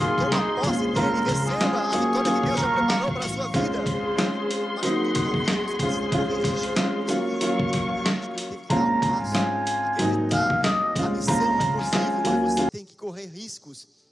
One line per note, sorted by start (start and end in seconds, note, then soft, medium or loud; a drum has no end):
0.00 0.57 F#3 medium
0.00 0.57 A#3 medium
0.00 0.58 C4 medium
0.00 0.58 D#4 loud
0.00 0.28 F4 medium
0.00 1.89 G#4 medium
0.00 0.63 G#5 medium
0.00 1.89 C6 medium
0.00 kick loud
0.18 0.28 C2 medium
0.18 kick medium
0.32 0.61 D#4 medium
0.32 cross-stick medium
0.32 snare loud
0.32 closed hi-hat medium
0.63 0.88 A#1 loud
0.63 0.94 G#3 medium
0.63 0.94 C4 medium
0.63 0.95 C#4 medium
0.63 0.95 F4 medium
0.63 1.92 C5 medium
0.63 kick medium
0.63 closed hi-hat medium
0.95 1.21 A#1 loud
0.95 1.56 G#3 medium
0.95 1.56 C4 medium
0.95 1.57 C#4 medium
0.95 1.57 F4 loud
0.95 1.44 A#4 loud
0.95 kick loud
0.95 closed hi-hat medium
1.28 1.43 C#2 medium
1.28 kick loud
1.28 closed hi-hat medium
1.47 2.53 G#4 medium
1.47 snare soft
1.60 1.92 G#3 medium
1.60 1.93 C4 medium
1.60 1.92 C#4 medium
1.60 1.93 F4 loud
1.60 cross-stick medium
1.60 snare loud
1.60 closed hi-hat medium
1.92 2.43 D#2 loud
1.92 2.22 F#3 medium
1.92 3.52 F#3 medium
1.92 2.23 A#3 medium
1.92 2.23 C#4 medium
1.92 2.23 F4 medium
1.92 3.52 F5 medium
1.92 3.52 C#6 medium
1.92 closed hi-hat medium
2.24 3.30 F#3 medium
2.24 3.30 A#3 medium
2.24 3.30 C#4 medium
2.24 3.31 F4 loud
2.24 closed hi-hat medium
2.43 kick medium
2.57 3.05 A#4 medium
2.57 kick loud
2.57 closed hi-hat medium
2.76 2.86 D#2 medium
2.90 cross-stick medium
2.90 snare loud
2.90 closed hi-hat medium
3.08 kick loud
3.22 3.47 A1 medium
3.22 closed hi-hat medium
3.54 4.14 G#3 loud
3.54 4.14 C4 medium
3.54 4.15 C#4 medium
3.54 4.15 F4 loud
3.54 4.82 G#4 medium
3.54 4.82 C5 medium
3.54 7.05 C6 medium
3.54 kick loud
3.54 closed hi-hat medium
3.86 kick loud
3.86 closed hi-hat medium
4.15 4.81 G#3 medium
4.15 4.82 C4 medium
4.15 4.82 C#4 medium
4.15 4.83 F4 loud
4.15 cross-stick medium
4.15 snare loud
4.15 closed hi-hat medium
4.51 closed hi-hat medium
4.82 5.73 F#3 medium
4.82 5.73 A#3 medium
4.82 5.74 C4 medium
4.82 5.74 D#4 loud
4.82 7.06 G#4 medium
4.82 5.79 F#5 medium
4.82 closed hi-hat medium
5.15 kick loud
5.15 closed hi-hat medium
5.34 kick medium
5.48 cross-stick medium
5.48 snare loud
5.48 closed hi-hat medium
5.79 6.10 G#3 medium
5.79 6.11 C4 medium
5.79 6.11 C#4 medium
5.79 6.11 F4 medium
5.79 7.07 C5 medium
5.79 kick loud
5.79 closed hi-hat medium
6.12 6.72 G#3 medium
6.12 6.72 C4 medium
6.12 6.73 C#4 medium
6.12 6.73 F4 loud
6.12 kick loud
6.12 closed hi-hat medium
6.44 kick loud
6.44 closed hi-hat medium
6.63 closed hi-hat medium
6.76 7.08 G#3 loud
6.76 7.09 C4 medium
6.76 7.08 C#4 medium
6.76 7.09 F4 loud
6.76 cross-stick medium
6.76 snare loud
6.76 closed hi-hat medium
7.08 7.38 F#3 medium
7.08 8.69 F#3 medium
7.08 7.39 A#3 medium
7.08 7.39 C#4 medium
7.08 7.40 F4 medium
7.08 8.69 F5 medium
7.08 8.69 C#6 medium
7.08 closed hi-hat medium
7.41 8.46 F#3 medium
7.41 8.46 A#3 medium
7.41 8.47 C#4 medium
7.41 8.47 F4 loud
7.41 closed hi-hat loud
7.59 kick medium
7.73 kick medium
7.73 closed hi-hat medium
8.06 cross-stick medium
8.06 snare loud
8.06 closed hi-hat medium
8.38 closed hi-hat medium
8.70 9.09 A#1 loud
8.70 9.30 G#3 loud
8.70 9.30 C4 medium
8.70 9.31 C#4 medium
8.70 9.31 F4 loud
8.70 9.18 A#5 loud
8.70 kick loud
8.70 closed hi-hat medium
9.02 kick loud
9.02 closed hi-hat medium
9.20 9.95 G#1 medium
9.20 10.27 G#5 medium
9.32 9.98 G#3 loud
9.32 9.98 C4 medium
9.32 9.99 C#4 medium
9.32 9.99 F4 loud
9.32 cross-stick medium
9.32 snare loud
9.32 closed hi-hat medium
9.67 closed hi-hat medium
9.98 10.39 G#1 loud
9.98 10.89 F#3 medium
9.98 10.89 A#3 medium
9.98 10.90 C4 medium
9.98 10.90 D#4 loud
9.98 closed hi-hat loud
10.31 10.61 F5 medium
10.31 kick loud
10.31 closed hi-hat medium
10.50 10.61 C2 medium
10.50 kick loud
10.64 10.93 D#5 medium
10.64 cross-stick medium
10.64 snare loud
10.64 closed hi-hat medium
10.96 11.21 A#1 loud
10.96 11.26 G#3 medium
10.96 11.27 C4 medium
10.96 11.27 C#4 medium
10.96 11.27 F4 medium
10.96 kick medium
10.96 closed hi-hat medium
11.27 11.53 A#1 loud
11.27 11.88 G#3 loud
11.27 11.88 C4 medium
11.27 11.89 C#4 medium
11.27 11.89 F4 loud
11.27 11.76 A#5 loud
11.27 kick loud
11.27 closed hi-hat medium
11.60 11.75 C#2 medium
11.60 kick loud
11.60 closed hi-hat medium
11.78 12.69 G#5 medium
11.78 snare soft
11.92 12.25 G#3 medium
11.92 12.25 C4 medium
11.92 12.24 C#4 medium
11.92 12.25 F4 loud
11.92 cross-stick medium
11.92 snare loud
11.92 closed hi-hat medium
12.24 12.69 D#2 loud
12.24 12.54 F#3 loud
12.24 12.55 A#3 medium
12.24 12.55 C#4 medium
12.24 12.56 F4 loud
12.24 closed hi-hat medium
12.57 12.69 F#3 medium
12.57 12.69 A#3 medium
12.57 12.69 C#4 medium
12.57 12.69 F4 loud
12.57 closed hi-hat medium